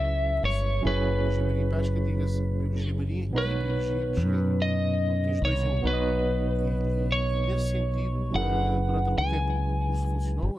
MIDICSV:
0, 0, Header, 1, 4, 480
1, 0, Start_track
1, 0, Key_signature, 5, "major"
1, 0, Tempo, 833333
1, 480, Time_signature, 6, 3, 24, 8
1, 6062, End_track
2, 0, Start_track
2, 0, Title_t, "Lead electric guitar"
2, 0, Program_c, 0, 29
2, 0, Note_on_c, 0, 76, 100
2, 258, Note_off_c, 0, 76, 0
2, 261, Note_on_c, 0, 73, 77
2, 474, Note_off_c, 0, 73, 0
2, 500, Note_on_c, 0, 71, 70
2, 1667, Note_off_c, 0, 71, 0
2, 1946, Note_on_c, 0, 71, 67
2, 2660, Note_on_c, 0, 75, 74
2, 2674, Note_off_c, 0, 71, 0
2, 3136, Note_off_c, 0, 75, 0
2, 3138, Note_on_c, 0, 73, 66
2, 3376, Note_off_c, 0, 73, 0
2, 3382, Note_on_c, 0, 71, 75
2, 4102, Note_on_c, 0, 73, 82
2, 4112, Note_off_c, 0, 71, 0
2, 4813, Note_on_c, 0, 78, 90
2, 4832, Note_off_c, 0, 73, 0
2, 5287, Note_off_c, 0, 78, 0
2, 5290, Note_on_c, 0, 80, 82
2, 6062, Note_off_c, 0, 80, 0
2, 6062, End_track
3, 0, Start_track
3, 0, Title_t, "Tine electric piano"
3, 0, Program_c, 1, 4
3, 0, Control_c, 1, 64, 127
3, 0, Note_on_c, 1, 54, 53
3, 0, Note_on_c, 1, 61, 50
3, 0, Note_on_c, 1, 64, 52
3, 0, Note_on_c, 1, 68, 52
3, 0, Note_on_c, 1, 71, 67
3, 451, Note_off_c, 1, 54, 0
3, 456, Note_off_c, 1, 61, 0
3, 461, Note_off_c, 1, 64, 0
3, 465, Note_off_c, 1, 68, 0
3, 468, Note_on_c, 1, 54, 59
3, 470, Note_off_c, 1, 71, 0
3, 477, Note_on_c, 1, 61, 60
3, 485, Note_on_c, 1, 64, 54
3, 495, Note_on_c, 1, 68, 55
3, 502, Note_on_c, 1, 73, 67
3, 1891, Note_off_c, 1, 54, 0
3, 1895, Note_off_c, 1, 61, 0
3, 1899, Note_off_c, 1, 64, 0
3, 1904, Note_off_c, 1, 68, 0
3, 1908, Note_off_c, 1, 73, 0
3, 1908, Note_on_c, 1, 47, 57
3, 1917, Note_on_c, 1, 59, 54
3, 1926, Control_c, 1, 64, 0
3, 1928, Note_on_c, 1, 63, 56
3, 1935, Note_on_c, 1, 71, 57
3, 1943, Note_on_c, 1, 73, 69
3, 2029, Control_c, 1, 64, 127
3, 3331, Note_off_c, 1, 47, 0
3, 3335, Note_off_c, 1, 59, 0
3, 3341, Note_off_c, 1, 63, 0
3, 3344, Note_off_c, 1, 71, 0
3, 3346, Note_on_c, 1, 47, 61
3, 3348, Note_off_c, 1, 73, 0
3, 3354, Note_on_c, 1, 59, 58
3, 3364, Note_on_c, 1, 63, 50
3, 3373, Note_on_c, 1, 71, 53
3, 3384, Note_on_c, 1, 73, 57
3, 3409, Note_off_c, 1, 73, 0
3, 3419, Note_on_c, 1, 75, 68
3, 4770, Note_off_c, 1, 47, 0
3, 4774, Note_off_c, 1, 59, 0
3, 4779, Note_off_c, 1, 63, 0
3, 4783, Note_off_c, 1, 71, 0
3, 4786, Note_on_c, 1, 54, 61
3, 4795, Note_on_c, 1, 61, 51
3, 4803, Note_on_c, 1, 64, 58
3, 4806, Note_off_c, 1, 75, 0
3, 4808, Control_c, 1, 64, 0
3, 4813, Note_on_c, 1, 68, 55
3, 4818, Note_on_c, 1, 70, 49
3, 4846, Note_off_c, 1, 70, 0
3, 4858, Note_on_c, 1, 71, 66
3, 4917, Control_c, 1, 64, 127
3, 6062, Note_off_c, 1, 54, 0
3, 6062, Note_off_c, 1, 61, 0
3, 6062, Note_off_c, 1, 64, 0
3, 6062, Note_off_c, 1, 68, 0
3, 6062, Note_off_c, 1, 71, 0
3, 6062, End_track
4, 0, Start_track
4, 0, Title_t, "Fretless electric bass"
4, 0, Program_c, 2, 35
4, 0, Note_on_c, 2, 37, 74
4, 220, Note_off_c, 2, 37, 0
4, 248, Note_on_c, 2, 31, 73
4, 461, Note_off_c, 2, 31, 0
4, 488, Note_on_c, 2, 30, 82
4, 1923, Note_off_c, 2, 30, 0
4, 1923, Note_on_c, 2, 35, 82
4, 2402, Note_on_c, 2, 42, 75
4, 2411, Note_off_c, 2, 35, 0
4, 3098, Note_off_c, 2, 42, 0
4, 3121, Note_on_c, 2, 36, 82
4, 3337, Note_off_c, 2, 36, 0
4, 3363, Note_on_c, 2, 35, 82
4, 4778, Note_off_c, 2, 35, 0
4, 4807, Note_on_c, 2, 30, 81
4, 5260, Note_off_c, 2, 30, 0
4, 5285, Note_on_c, 2, 37, 67
4, 5979, Note_off_c, 2, 37, 0
4, 6005, Note_on_c, 2, 31, 74
4, 6062, Note_off_c, 2, 31, 0
4, 6062, End_track
0, 0, End_of_file